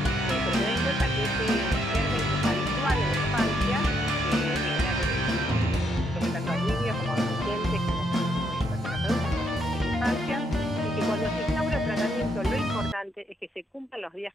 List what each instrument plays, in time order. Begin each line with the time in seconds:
0.05 fingered electric bass C2, overdriven electric guitar C3 G3 C4, lead electric guitar F#5, kick, ride
0.29 overdriven electric guitar C3 G3 C4, lead electric guitar E5, ride
0.40 fingered electric bass C2
0.52 overdriven electric guitar C3 G3 C4, lead electric guitar G5, snare, ride
0.76 fingered electric bass E2, overdriven electric guitar C3 G3 C4, lead electric guitar G5, ride
1.00 fingered electric bass C2, overdriven electric guitar C3 G3 C4, kick, ride
1.04 lead electric guitar G5
1.24 overdriven electric guitar C3 G3 C4, ride
1.35 fingered electric bass C2
1.47 overdriven electric guitar C3 G3 C4, snare, ride
1.71 fingered electric bass C2, overdriven electric guitar C3 G3 C4, lead electric guitar E5, kick, ride
1.95 fingered electric bass G1, overdriven electric guitar G2 D3 G3, kick, ride
2.08 snare
2.19 overdriven electric guitar G2 D3 G3, ride
2.29 fingered electric bass G1
2.42 overdriven electric guitar G2 D3 G3, lead electric guitar D5, snare, ride
2.65 fingered electric bass B1, overdriven electric guitar G2 D3 G3, lead electric guitar D5, ride
2.86 overdriven electric guitar G2 D3 G3, lead electric guitar A4, kick, ride
2.90 fingered electric bass G1
2.95 lead electric guitar B4
3.13 overdriven electric guitar G2 D3 G3, ride
3.17 lead electric guitar D5
3.25 fingered electric bass G1
3.37 overdriven electric guitar G2 D3 G3, lead electric guitar D5, snare, ride
3.60 fingered electric bass C2, overdriven electric guitar G2 D3 G3, kick, ride
3.74 snare
3.84 fingered electric bass D2, overdriven electric guitar D3 A3 D4, lead electric guitar F#5, kick, ride
4.07 overdriven electric guitar D3 A3 D4, lead electric guitar D5, ride
4.20 fingered electric bass D2
4.31 overdriven electric guitar D3 A3 D4, lead electric guitar F#5, snare, ride
4.54 fingered electric bass D2, overdriven electric guitar D3 A3 D4, lead electric guitar G5, ride
4.78 fingered electric bass C2, overdriven electric guitar C3 G3 C4, kick, ride
5.00 overdriven electric guitar C3 G3 C4, kick, ride
5.14 fingered electric bass C2
5.25 fingered electric bass D2, overdriven electric guitar C3 G3 C4, snare
5.49 fingered electric bass E2, overdriven electric guitar C3 G3 C4, mid tom
5.61 floor tom
5.72 overdriven electric guitar F2 C3 F3, fingered electric bass F2, clean electric guitar F3, kick, crash
5.97 overdriven electric guitar F2 C3, clean electric guitar A3, kick
6.10 fingered electric bass F2
6.20 overdriven electric guitar F2 C3, clean electric guitar F4, snare, open hi-hat
6.44 overdriven electric guitar F2 C3, fingered electric bass F3, clean electric guitar A3, lead electric guitar D5
6.68 overdriven electric guitar F2 C3, fingered electric bass A2, clean electric guitar C4, kick, open hi-hat
6.92 overdriven electric guitar F2 C3, clean electric guitar F3, lead electric guitar C5
7.05 fingered electric bass A2, lead electric guitar D5
7.16 overdriven electric guitar F2 C3, clean electric guitar C4, lead electric guitar D5, snare, open hi-hat
7.39 fingered electric bass C2, overdriven electric guitar F2 C3 F3, clean electric guitar F4, lead electric guitar C5
7.64 overdriven electric guitar F2 C3, fingered electric bass F3, clean electric guitar F3, lead electric guitar C5, kick, open hi-hat
7.87 overdriven electric guitar F2 C3, clean electric guitar A3, kick
8.01 fingered electric bass F3
8.11 overdriven electric guitar F2 C3, clean electric guitar F4, snare, open hi-hat
8.35 fingered electric bass C2, overdriven electric guitar F2 C3, clean electric guitar A3
8.60 overdriven electric guitar F2 C3, fingered electric bass A2, clean electric guitar C4, kick, open hi-hat
8.84 overdriven electric guitar F2 C3, lead electric guitar G5
8.97 fingered electric bass E2
9.08 overdriven electric guitar F2 C3, clean electric guitar C4, lead electric guitar D5, snare, open hi-hat
9.25 lead electric guitar C#5
9.31 fingered electric bass D#2, clean electric guitar D#3, overdriven electric guitar D#3 A#3 D#4, kick
9.37 lead electric guitar C5
9.48 lead electric guitar D5
9.55 fingered electric bass D#2, overdriven electric guitar D#3 A#3, clean electric guitar D#3, open hi-hat
9.61 lead electric guitar A#4
9.73 lead electric guitar G4
9.80 overdriven electric guitar D#3 A#3, clean electric guitar G3, lead electric guitar A#4, kick
9.92 fingered electric bass D#2, lead electric guitar F4
10.04 overdriven electric guitar D#3 A#3, clean electric guitar D#4, lead electric guitar D#4, snare, open hi-hat
10.17 lead electric guitar F4
10.27 overdriven electric guitar D#3 A#3, fingered electric bass D#3, clean electric guitar G3, lead electric guitar D4
10.51 fingered electric bass G2, overdriven electric guitar D#3 A#3, clean electric guitar A#3, lead electric guitar D4, kick, open hi-hat
10.76 overdriven electric guitar D#3 A#3, clean electric guitar D#3, lead electric guitar D#4
10.88 fingered electric bass G2
11.00 overdriven electric guitar D#3 A#3, clean electric guitar A#3, snare, open hi-hat
11.24 fingered electric bass A#1, overdriven electric guitar D#3 A#3 D#4, clean electric guitar D#4
11.48 clean electric guitar D#3, fingered electric bass D#3, overdriven electric guitar D#3 A#3, kick, open hi-hat
11.72 overdriven electric guitar D#3 A#3, clean electric guitar G3, kick
11.86 fingered electric bass D#3
11.96 overdriven electric guitar D#3 A#3, clean electric guitar D#4, snare, open hi-hat
12.21 fingered electric bass A#1, overdriven electric guitar D#3 A#3, clean electric guitar G3
12.44 fingered electric bass G2, overdriven electric guitar D#3 A#3, clean electric guitar A#3, lead electric guitar A4, kick, open hi-hat
12.58 lead electric guitar D#5
12.68 clean electric guitar D#3, overdriven electric guitar D#3 A#3, lead electric guitar E5
12.81 fingered electric bass D#2